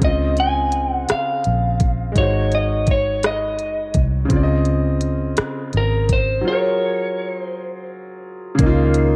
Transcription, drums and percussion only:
0, 0, Header, 1, 2, 480
1, 0, Start_track
1, 0, Key_signature, -5, "major"
1, 0, Tempo, 714286
1, 15, Time_signature, 6, 3, 24, 8
1, 6153, End_track
2, 0, Start_track
2, 0, Title_t, "Drums"
2, 11, Note_on_c, 9, 36, 84
2, 11, Note_on_c, 9, 42, 68
2, 78, Note_off_c, 9, 36, 0
2, 79, Note_off_c, 9, 42, 0
2, 248, Note_on_c, 9, 42, 40
2, 315, Note_off_c, 9, 42, 0
2, 485, Note_on_c, 9, 42, 58
2, 552, Note_off_c, 9, 42, 0
2, 730, Note_on_c, 9, 42, 70
2, 737, Note_on_c, 9, 37, 99
2, 797, Note_off_c, 9, 42, 0
2, 804, Note_off_c, 9, 37, 0
2, 968, Note_on_c, 9, 42, 42
2, 1035, Note_off_c, 9, 42, 0
2, 1209, Note_on_c, 9, 42, 61
2, 1213, Note_on_c, 9, 36, 82
2, 1276, Note_off_c, 9, 42, 0
2, 1280, Note_off_c, 9, 36, 0
2, 1450, Note_on_c, 9, 36, 91
2, 1450, Note_on_c, 9, 42, 60
2, 1517, Note_off_c, 9, 36, 0
2, 1517, Note_off_c, 9, 42, 0
2, 1691, Note_on_c, 9, 42, 44
2, 1758, Note_off_c, 9, 42, 0
2, 1924, Note_on_c, 9, 42, 58
2, 1930, Note_on_c, 9, 36, 76
2, 1992, Note_off_c, 9, 42, 0
2, 1997, Note_off_c, 9, 36, 0
2, 2169, Note_on_c, 9, 42, 69
2, 2176, Note_on_c, 9, 37, 111
2, 2236, Note_off_c, 9, 42, 0
2, 2244, Note_off_c, 9, 37, 0
2, 2409, Note_on_c, 9, 42, 44
2, 2476, Note_off_c, 9, 42, 0
2, 2647, Note_on_c, 9, 42, 66
2, 2652, Note_on_c, 9, 36, 73
2, 2714, Note_off_c, 9, 42, 0
2, 2719, Note_off_c, 9, 36, 0
2, 2890, Note_on_c, 9, 36, 88
2, 2890, Note_on_c, 9, 42, 67
2, 2957, Note_off_c, 9, 36, 0
2, 2957, Note_off_c, 9, 42, 0
2, 3127, Note_on_c, 9, 42, 41
2, 3194, Note_off_c, 9, 42, 0
2, 3366, Note_on_c, 9, 42, 62
2, 3433, Note_off_c, 9, 42, 0
2, 3607, Note_on_c, 9, 42, 75
2, 3615, Note_on_c, 9, 37, 107
2, 3675, Note_off_c, 9, 42, 0
2, 3682, Note_off_c, 9, 37, 0
2, 3850, Note_on_c, 9, 42, 46
2, 3917, Note_off_c, 9, 42, 0
2, 4092, Note_on_c, 9, 42, 62
2, 4094, Note_on_c, 9, 36, 80
2, 4159, Note_off_c, 9, 42, 0
2, 4161, Note_off_c, 9, 36, 0
2, 5771, Note_on_c, 9, 42, 78
2, 5773, Note_on_c, 9, 36, 108
2, 5838, Note_off_c, 9, 42, 0
2, 5840, Note_off_c, 9, 36, 0
2, 6008, Note_on_c, 9, 42, 51
2, 6075, Note_off_c, 9, 42, 0
2, 6153, End_track
0, 0, End_of_file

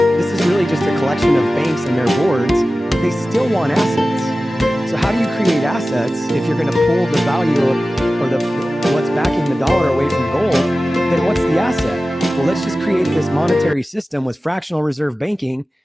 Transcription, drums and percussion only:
0, 0, Header, 1, 2, 480
1, 0, Start_track
1, 0, Key_signature, -1, "major"
1, 0, Tempo, 845070
1, 1655, Time_signature, 4, 2, 24, 8
1, 7799, End_track
2, 0, Start_track
2, 0, Title_t, "Drums"
2, 217, Note_on_c, 9, 51, 85
2, 226, Note_on_c, 9, 38, 124
2, 274, Note_off_c, 9, 51, 0
2, 283, Note_off_c, 9, 38, 0
2, 457, Note_on_c, 9, 51, 55
2, 514, Note_off_c, 9, 51, 0
2, 694, Note_on_c, 9, 36, 78
2, 697, Note_on_c, 9, 51, 59
2, 751, Note_off_c, 9, 36, 0
2, 754, Note_off_c, 9, 51, 0
2, 934, Note_on_c, 9, 51, 75
2, 945, Note_on_c, 9, 38, 38
2, 991, Note_off_c, 9, 51, 0
2, 1001, Note_off_c, 9, 38, 0
2, 1057, Note_on_c, 9, 51, 43
2, 1114, Note_off_c, 9, 51, 0
2, 1175, Note_on_c, 9, 51, 74
2, 1185, Note_on_c, 9, 38, 116
2, 1232, Note_off_c, 9, 51, 0
2, 1242, Note_off_c, 9, 38, 0
2, 1414, Note_on_c, 9, 51, 59
2, 1416, Note_on_c, 9, 36, 105
2, 1470, Note_off_c, 9, 51, 0
2, 1472, Note_off_c, 9, 36, 0
2, 1656, Note_on_c, 9, 36, 116
2, 1657, Note_on_c, 9, 51, 74
2, 1713, Note_off_c, 9, 36, 0
2, 1714, Note_off_c, 9, 51, 0
2, 1900, Note_on_c, 9, 51, 74
2, 1956, Note_off_c, 9, 51, 0
2, 2136, Note_on_c, 9, 51, 72
2, 2145, Note_on_c, 9, 38, 118
2, 2193, Note_off_c, 9, 51, 0
2, 2202, Note_off_c, 9, 38, 0
2, 2376, Note_on_c, 9, 51, 54
2, 2433, Note_off_c, 9, 51, 0
2, 2613, Note_on_c, 9, 36, 88
2, 2616, Note_on_c, 9, 51, 60
2, 2669, Note_off_c, 9, 36, 0
2, 2672, Note_off_c, 9, 51, 0
2, 2853, Note_on_c, 9, 51, 71
2, 2856, Note_on_c, 9, 36, 101
2, 2863, Note_on_c, 9, 38, 37
2, 2909, Note_off_c, 9, 51, 0
2, 2912, Note_off_c, 9, 36, 0
2, 2920, Note_off_c, 9, 38, 0
2, 2977, Note_on_c, 9, 51, 45
2, 3033, Note_off_c, 9, 51, 0
2, 3095, Note_on_c, 9, 51, 78
2, 3106, Note_on_c, 9, 38, 120
2, 3152, Note_off_c, 9, 51, 0
2, 3163, Note_off_c, 9, 38, 0
2, 3334, Note_on_c, 9, 51, 61
2, 3391, Note_off_c, 9, 51, 0
2, 3453, Note_on_c, 9, 51, 47
2, 3509, Note_off_c, 9, 51, 0
2, 3573, Note_on_c, 9, 51, 70
2, 3630, Note_off_c, 9, 51, 0
2, 3817, Note_on_c, 9, 51, 68
2, 3873, Note_off_c, 9, 51, 0
2, 4054, Note_on_c, 9, 51, 78
2, 4063, Note_on_c, 9, 38, 127
2, 4111, Note_off_c, 9, 51, 0
2, 4120, Note_off_c, 9, 38, 0
2, 4293, Note_on_c, 9, 51, 62
2, 4349, Note_off_c, 9, 51, 0
2, 4531, Note_on_c, 9, 36, 90
2, 4534, Note_on_c, 9, 51, 60
2, 4587, Note_off_c, 9, 36, 0
2, 4591, Note_off_c, 9, 51, 0
2, 4772, Note_on_c, 9, 51, 69
2, 4782, Note_on_c, 9, 38, 37
2, 4829, Note_off_c, 9, 51, 0
2, 4839, Note_off_c, 9, 38, 0
2, 4894, Note_on_c, 9, 51, 45
2, 4951, Note_off_c, 9, 51, 0
2, 5012, Note_on_c, 9, 51, 82
2, 5023, Note_on_c, 9, 38, 101
2, 5069, Note_off_c, 9, 51, 0
2, 5079, Note_off_c, 9, 38, 0
2, 5251, Note_on_c, 9, 51, 66
2, 5252, Note_on_c, 9, 36, 102
2, 5308, Note_off_c, 9, 51, 0
2, 5309, Note_off_c, 9, 36, 0
2, 5373, Note_on_c, 9, 51, 49
2, 5430, Note_off_c, 9, 51, 0
2, 5492, Note_on_c, 9, 51, 73
2, 5494, Note_on_c, 9, 36, 107
2, 5549, Note_off_c, 9, 51, 0
2, 5551, Note_off_c, 9, 36, 0
2, 5737, Note_on_c, 9, 51, 72
2, 5794, Note_off_c, 9, 51, 0
2, 5975, Note_on_c, 9, 51, 72
2, 5984, Note_on_c, 9, 38, 121
2, 6031, Note_off_c, 9, 51, 0
2, 6040, Note_off_c, 9, 38, 0
2, 6215, Note_on_c, 9, 51, 54
2, 6272, Note_off_c, 9, 51, 0
2, 6451, Note_on_c, 9, 36, 85
2, 6455, Note_on_c, 9, 51, 69
2, 6508, Note_off_c, 9, 36, 0
2, 6512, Note_off_c, 9, 51, 0
2, 6691, Note_on_c, 9, 51, 77
2, 6695, Note_on_c, 9, 36, 104
2, 6702, Note_on_c, 9, 38, 40
2, 6748, Note_off_c, 9, 51, 0
2, 6752, Note_off_c, 9, 36, 0
2, 6759, Note_off_c, 9, 38, 0
2, 6933, Note_on_c, 9, 51, 78
2, 6944, Note_on_c, 9, 38, 106
2, 6990, Note_off_c, 9, 51, 0
2, 7001, Note_off_c, 9, 38, 0
2, 7173, Note_on_c, 9, 51, 62
2, 7230, Note_off_c, 9, 51, 0
2, 7412, Note_on_c, 9, 51, 68
2, 7469, Note_off_c, 9, 51, 0
2, 7657, Note_on_c, 9, 51, 71
2, 7714, Note_off_c, 9, 51, 0
2, 7799, End_track
0, 0, End_of_file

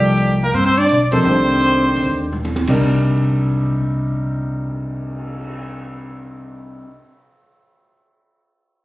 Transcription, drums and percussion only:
0, 0, Header, 1, 3, 480
1, 0, Start_track
1, 0, Tempo, 357995
1, 1676, Time_signature, 4, 2, 24, 8
1, 11854, End_track
2, 0, Start_track
2, 0, Title_t, "Cymbal swell"
2, 3903, Note_on_c, 9, 59, 42
2, 7332, Note_off_c, 9, 59, 0
2, 11854, End_track
3, 0, Start_track
3, 0, Title_t, "Drums"
3, 231, Note_on_c, 9, 42, 54
3, 365, Note_off_c, 9, 42, 0
3, 714, Note_on_c, 9, 46, 43
3, 848, Note_off_c, 9, 46, 0
3, 1191, Note_on_c, 9, 42, 54
3, 1325, Note_off_c, 9, 42, 0
3, 1492, Note_on_c, 9, 46, 34
3, 1504, Note_on_c, 9, 36, 53
3, 1626, Note_off_c, 9, 46, 0
3, 1638, Note_off_c, 9, 36, 0
3, 1673, Note_on_c, 9, 46, 45
3, 1807, Note_off_c, 9, 46, 0
3, 2154, Note_on_c, 9, 42, 47
3, 2288, Note_off_c, 9, 42, 0
3, 2635, Note_on_c, 9, 46, 41
3, 2769, Note_off_c, 9, 46, 0
3, 3116, Note_on_c, 9, 43, 42
3, 3251, Note_off_c, 9, 43, 0
3, 3282, Note_on_c, 9, 48, 51
3, 3416, Note_off_c, 9, 48, 0
3, 3433, Note_on_c, 9, 48, 67
3, 3567, Note_off_c, 9, 48, 0
3, 3585, Note_on_c, 9, 49, 61
3, 3596, Note_on_c, 9, 36, 55
3, 3720, Note_off_c, 9, 49, 0
3, 3730, Note_off_c, 9, 36, 0
3, 11854, End_track
0, 0, End_of_file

